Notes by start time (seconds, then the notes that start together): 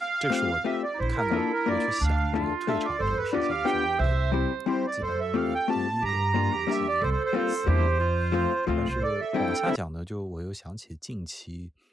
Already playing: F5
0.30 A3 C4 F4 G4
0.64 A3 C4 F4 G4 E5
0.83 D5
0.94 D#4
0.99 A#1 E4 C5
1.12 C5
1.18 A#4
1.31 A#3 D4 F4 A4 A#4
1.52 A#4
1.66 A#3 D4 F4 A#4 D5
2.01 D2 D4 F5
2.34 A3 D4 F4 A4
2.67 A3 D4 F4 A4 E5
2.85 D5
2.99 G1 A4 C5
3.18 B4
3.33 B3 D4 F4 G4 D5
3.50 F5
3.65 B3 D4 F4 G4 G5
3.99 C2 C5 E5
4.32 G3 C4 E4 G4
4.66 G3 C4 E4 G4 C5
4.87 D5
5.00 F2 A4 C5
5.20 E5
5.34 A3 C4 F4 G4 F5
5.55 G5
5.68 A3 C4 F4 G4 A5
6.02 G2 G4 A#5
6.34 G3 A#3 D4 F4 G4
6.52 G4
6.67 G3 A#3 D4 G4 E5
6.89 D5
7.02 C2 A4 C5
7.11 C5
7.26 C5
7.33 G3 A#3 C4 F4 C5
7.67 E2 G3 A#3 D4 E4 G4
8.00 F2 F4
8.32 F3 A3 C4 F4
8.67 D2 F3 A3 C4 F4
8.87 C2 C5
9.01 A4 D5
9.21 E5
9.34 G3 C4 D4 E4 G5
9.67 G3 C4 D4 E4 E5